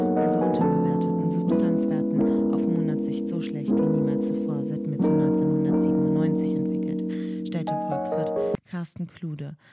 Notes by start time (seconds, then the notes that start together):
Already playing: F#3 A#3 B3 D#4 F#4 G#4 A4 A#4 C#5 F#5
0.16 A#4 D#5 F#5
0.41 F#4 B4 G#5
0.59 F3 A3 C4 D4 A5
0.64 A4
1.47 F#3 B3 C#4 E4
1.52 G#3 B4
2.16 G#3 B3 C#4 E4
2.21 A#4
3.68 G#3 B3 C#4 E4
3.73 A#4
3.79 B4
4.99 F#3 A#3 C#4 D#4
5.04 A#4
5.69 F#3 A#3 C#4 D#4
5.74 A#4
7.67 D#5 G#5
7.92 C#5 F#5
8.12 A#4 D#5
8.36 G#4 C#5